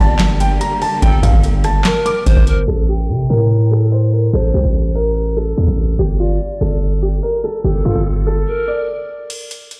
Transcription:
Already playing: string section D3 G3 A#3 G4, pan flute D5
0.00 808-style bass G1, grand piano A5
0.19 snare, clap, closed hi-hat
0.40 grand piano G5, closed hi-hat
0.61 grand piano A#5, closed hi-hat
0.82 grand piano A5, open hi-hat
1.02 808-style bass G1, pan flute A4, grand piano G5, kick, closed hi-hat
1.23 808-style bass G2, grand piano F5, kick, closed hi-hat
1.33 808-style bass G1, kick
1.44 closed hi-hat
1.64 grand piano A5, cross-stick, closed hi-hat
1.85 pan flute A#4, snare, clap, closed hi-hat
2.06 grand piano D6, closed hi-hat
2.26 808-style bass G1, pan flute C5, kick, closed hi-hat
2.37 808-style bass G1, kick
2.47 pan flute A#4, closed hi-hat
2.68 808-style bass A1, grand piano A4
2.89 grand piano G4, pan flute G5
3.09 808-style bass C3
3.30 808-style bass A2, grand piano A#4
3.71 grand piano A4
3.92 grand piano C5
4.13 grand piano A#4
4.33 808-style bass A1, grand piano A4, pan flute C5
4.54 808-style bass C2, grand piano G4
4.64 808-style bass A1
4.95 grand piano A#4
5.37 grand piano A4
5.58 808-style bass E2
5.68 808-style bass A1
5.99 808-style bass G1, grand piano G4
6.19 grand piano F4, pan flute D5
6.61 808-style bass G1, grand piano A4
7.02 grand piano G4
7.23 grand piano A#4
7.44 grand piano A4
7.64 808-style bass G1, grand piano G4, pan flute A4
7.85 808-style bass G2, grand piano F4
7.95 808-style bass G1
8.27 grand piano A4
8.47 pan flute A#4
8.68 grand piano D5
9.30 closed hi-hat, crash
9.51 closed hi-hat
9.71 closed hi-hat

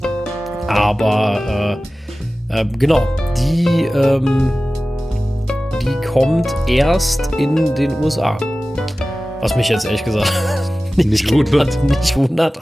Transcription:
0.02 upright bass G1, trombone F3, hollow-body jazz guitar C5, open hi-hat
0.26 trombone F3, hollow-body jazz guitar D5, snare, ride
0.62 muted upright bass stroke, kick, open hi-hat
0.74 upright bass A#1, trombone F3, hollow-body jazz guitar C5, open hi-hat
0.99 trombone C3, hollow-body jazz guitar A4
1.11 closed hi-hat
1.35 trombone A#2, hollow-body jazz guitar G4, open hi-hat
1.47 upright bass D#2, open hi-hat
1.83 upright bass D2, closed hi-hat
2.08 snare, open hi-hat
2.20 upright bass A#1, open hi-hat
2.57 closed hi-hat
2.81 open hi-hat
2.93 upright bass F1, trombone E3, hollow-body jazz guitar C5, open hi-hat
3.17 trombone F3, hollow-body jazz guitar D5, kick, ride
3.53 muted upright bass stroke, open hi-hat
3.66 upright bass A1, trombone E3, hollow-body jazz guitar C5, open hi-hat
4.03 trombone C3, hollow-body jazz guitar A4, closed hi-hat
4.26 trombone B2, hollow-body jazz guitar G#4, open hi-hat
4.38 upright bass E1, open hi-hat
4.75 closed hi-hat
4.98 open hi-hat
5.11 upright bass G#1, open hi-hat
5.47 trombone E3, hollow-body jazz guitar C#5, closed hi-hat
5.71 trombone D3, hollow-body jazz guitar C5, open hi-hat
5.83 upright bass A1, trombone E3, hollow-body jazz guitar B4, open hi-hat
6.20 trombone A3, hollow-body jazz guitar E5, closed hi-hat
6.44 trombone E3, hollow-body jazz guitar C#5, open hi-hat
6.56 upright bass E1, open hi-hat
6.82 trombone E3, hollow-body jazz guitar B4
6.93 closed hi-hat
7.16 trombone D3, hollow-body jazz guitar B4, open hi-hat
7.29 upright bass D2, trombone C3, hollow-body jazz guitar A4, open hi-hat
7.54 trombone D#3, hollow-body jazz guitar C5
7.66 closed hi-hat
7.90 open hi-hat
8.02 upright bass A1, open hi-hat
8.39 trombone C3, hollow-body jazz guitar A4, closed hi-hat
8.62 open hi-hat
8.75 upright bass G1, trombone D3, hollow-body jazz guitar B4, open hi-hat
8.98 trombone F#3, hollow-body jazz guitar D5, kick, ride
9.47 upright bass D2, trombone G3, hollow-body jazz guitar E5, open hi-hat
9.73 trombone A3, hollow-body jazz guitar F#5
9.84 trombone F#3, hollow-body jazz guitar D5, closed hi-hat
10.07 open hi-hat
10.19 upright bass F#2, trombone E3, hollow-body jazz guitar C#5, open hi-hat
10.56 closed hi-hat
10.80 open hi-hat
10.92 upright bass C#2, open hi-hat
11.28 trombone C#3, hollow-body jazz guitar A#4, closed hi-hat
11.52 open hi-hat
11.64 upright bass B1, trombone D3, hollow-body jazz guitar B4, open hi-hat
11.88 trombone F#3, hollow-body jazz guitar D5, kick, ride

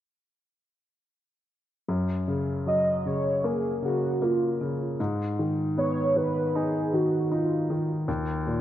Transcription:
1.88 grand piano F#2
2.28 grand piano C#3
2.66 grand piano F#3, soft synth lead D#5
3.05 grand piano C#3, soft synth lead C#5
3.44 grand piano A#3, soft synth lead G#4
3.82 grand piano C#3, soft synth lead F#4
4.22 grand piano A#3, soft synth lead F4
4.61 grand piano C#3
5.00 grand piano G#2
5.39 grand piano D#3
5.77 grand piano B3, soft synth lead C#5
6.16 grand piano D#3, soft synth lead B4
6.55 grand piano D#4, soft synth lead G#4
6.94 grand piano D#3, soft synth lead F#4
7.32 grand piano D#4, soft synth lead F4
7.70 grand piano D#3
8.08 grand piano D#2
8.47 grand piano A#2

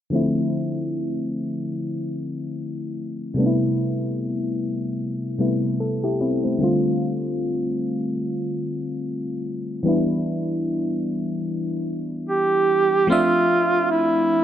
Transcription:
0.10 fm electric piano D3 F3 A3 C4
0.15 fm electric piano E4
3.34 fm electric piano C3 G3 A3 B3
3.39 fm electric piano D4
3.46 fm electric piano E4
5.38 fm electric piano C3 G3 A3 B3 E4
5.80 fm electric piano A4
6.04 fm electric piano E4 G4
6.21 fm electric piano C4 E4
6.44 fm electric piano A3 C4
6.58 fm electric piano D3 G3 A3 C4
6.64 fm electric piano F4
9.83 fm electric piano E3 G3 B3 D4
9.88 fm electric piano E4
12.29 duduk G4
13.07 fm electric piano F3 A3 C4 D4, duduk F4
13.12 fm electric piano E5
13.91 duduk E4

